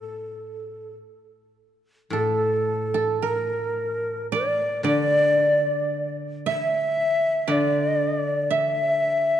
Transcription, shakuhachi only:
Already playing: A4
2.13 A4
3.24 A#4
4.33 D5
4.86 D5
6.49 E5
7.52 D5
8.52 E5

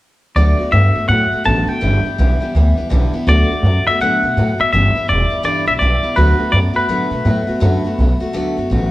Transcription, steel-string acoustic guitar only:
0.36 D3 F#3 A3 B3 F#4
0.59 A3 B3 F#4
0.71 D3 F#3 A3 B3 F#4
0.95 A3 B3 F#4
1.08 F#3 A3 B3 F#4
1.31 A3 B3 F#4
1.44 D3 F#3 A3 B3 F#4
1.67 A3 B3 F#4
1.81 G2 D3 E3 G3 B3 E4
2.04 E3 G3 B3 E4
2.18 G2 D3 E3 G3 B3 E4
2.40 E3 G3 B3 E4
2.55 E3 G3 B3 E4
2.77 E3 G3 B3 E4
2.89 G2 D3 E3 G3 B3 E4
3.13 E3 G3 B3 E4
3.27 D3 F#3 A3 B3 F#4
3.50 A3 B3 F#4
3.65 F#3 A3 B3 F#4
3.89 A3 B3 F#4
4.01 D3 F#3 A3 B3 F#4
4.23 A3 B3 F#4
4.37 F#3 A3 B3 F#4
4.58 A3 B3 F#4
4.73 G2 D3 E3 G3 B3 E4
4.95 E3 G3 B3 E4
5.08 E3 G3 B3 E4
5.30 E3 G3 B3 E4
5.43 G2 D3 E3 G3 B3 E4
5.66 E3 G3 B3 E4
5.81 E3 G3 B3 E4
6.03 E3 G3 B3 E4
6.16 D3 F#3 A3 B3 F#4
6.39 A3 B3 F#4
6.52 F#3 A3 B3 F#4
6.74 A3 B3 F#4
6.89 D3 F#3 A3 B3 F#4
7.11 A3 B3 F#4
7.25 F#3 A3 B3 F#4
7.47 A3 B3 F#4
7.60 D3 F#3 A3 B3 F#4
7.84 A3 B3 F#4
7.99 F#3 A3 B3 F#4
8.20 A3 B3 F#4
8.33 D3 F#3 A3 B3 F#4
8.57 A3 B3 F#4
8.70 F#3 A3 B3 F#4

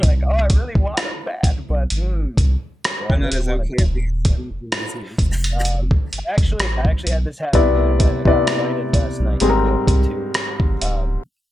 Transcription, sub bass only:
0.03 C2
0.75 B1
1.44 B1
1.70 B1
1.91 G#1
2.37 C2
3.10 G#1
3.32 D1
3.78 D#1
4.50 F1
5.18 F1
6.13 G1
6.38 G1
6.59 A1
7.06 B1
7.53 C2
8.25 B1
8.93 B1
9.20 B1
9.41 G#1
9.88 C2
10.60 G#1
10.82 D1

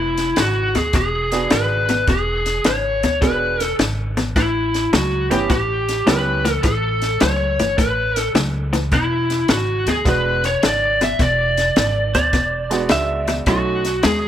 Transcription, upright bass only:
Already playing: E1
0.37 G#1
0.75 D2
0.94 E1
1.51 G#1
2.08 E1
2.65 G#1
3.03 D2
3.22 E1
3.79 G#1
4.36 A1
4.93 C#2
5.31 G1
5.50 A1
6.07 C#2
6.64 A1
7.22 C#2
7.59 G1
7.78 A1
8.35 C#2
8.92 E1
9.49 G#1
9.86 D2
10.05 E1
10.63 G#1
11.19 E1
11.76 G#1
12.14 D2
12.33 E1
12.90 C#2
13.46 B1
14.04 D#2

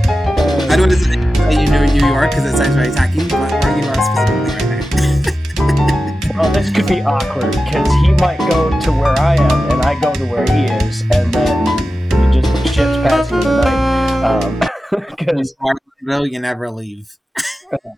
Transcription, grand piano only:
0.08 G#4 D#5 F5 G#5
0.26 G4 G5
0.37 F3 A#3 D#4 G4
0.69 F3 A#3 D#4 G4
1.35 D#3 G#3 C#4 F4
1.39 F4 C5 C#5 F5
1.56 G4 G5
1.66 D#3 G#3 C#4 F4
1.71 G#4 D#5 F5 G#5
2.02 C5 F5 G#5 C6
2.22 A#4 D#5 F5 A#5
2.53 D#3 G#3 C#4 F4
3.31 G3 C4 F4 G4 G#4 G5
3.51 G#4 D#5 F5 G#5
3.62 C#3 G3 C4 D#4 A#4 D#5 F5 A#5
3.98 C5 F#5 G#5 C6
4.16 A#4 D#5 F#5 A#5
4.28 C3 F3 A#3 D#4
4.60 C3 F3 A#3 F4
4.92 D#3 G#3 C#4 F#4
5.58 E3 A3 D4 G4 B5
5.78 D#3 G#3 C#4 F#4 A5
5.93 G#5
6.43 D#3 G#3 C#4 F#4
6.75 D#3 G#3 C#4 D#4
6.86 F5 F#5
7.10 B4
7.24 D5
7.42 D#3 G#3 C#4 F#4 F#5
7.57 G#5
7.74 F#3 A3 D4 G#4 A5
7.90 B5
8.08 D5
8.21 F#5
8.39 D#3 G#3 C#4 F#4 B5
8.54 C#6
8.72 G#5
8.86 A5
9.05 D6
9.38 D3 G#3 C#4 E4 C#6
9.51 D6
9.70 C#6
9.83 B5
10.02 F#5
10.37 F#3 B3 E4 G#4
10.50 F#5
10.70 G#5
11.34 E3 A3 D4 F#4
11.48 A5
11.67 B5
12.11 G3 C4 F4 A4
12.43 G3 C4 F4 A4
13.31 F3 A#3 D#4 G#4
14.29 F3 A#3 D#4 G#4

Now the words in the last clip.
Um, I don't want to say you know who you are because it sounds very tacky, but where you are specifically right now. well, this could be awkward because he might go to where I am and I go to where he is, and then you just ships passing in the night. Because um, no, you never leave.